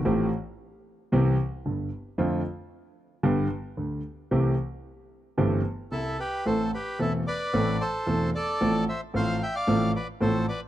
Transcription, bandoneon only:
\new Staff \with { instrumentName = "Bandoneon" } { \time 4/4 \key c \major \tempo 4 = 112 r1 | r1 | r2. <e' a'>8 <g' b'>8 | \key a \minor <a' c''>8 <g' b'>8 <e' a'>8 <b' d''>4 <a' c''>4 <a' d''>8~ |
<a' d''>8 <c'' e''>8 <c'' f''>8 <e'' g''>16 <d'' f''>8. <b' d''>8 <a' c''>8 <b' d''>8 | }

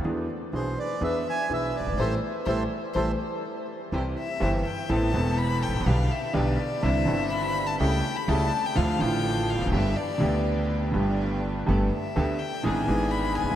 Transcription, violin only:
\new Staff \with { instrumentName = "Violin" } { \time 4/4 \key a \minor \tempo 4 = 124 r4 gis'8 b'8 b'8 e''8 b'8 b'8 | c''8 r8 c''8 r8 c''8 r4. | \key c \major r8 e''4 g''8 a''4 b''8 g''8 | f''8 e''8 d''4 e''4 b''8. a''16 |
g''8. b''16 a''8. g''16 f''8 g''4 f''8 | e''8 d''4 r2 r8 | r8 e''4 g''8 gis''4 b''8 gis''8 | }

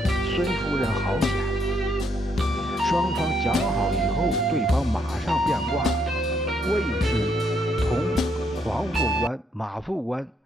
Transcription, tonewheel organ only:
\new Staff \with { instrumentName = "Tonewheel organ" } { \time 12/8 \key g \mixolydian \tempo 4. = 52 <g b f' g'>1. | <e c' fis' d''>1. | }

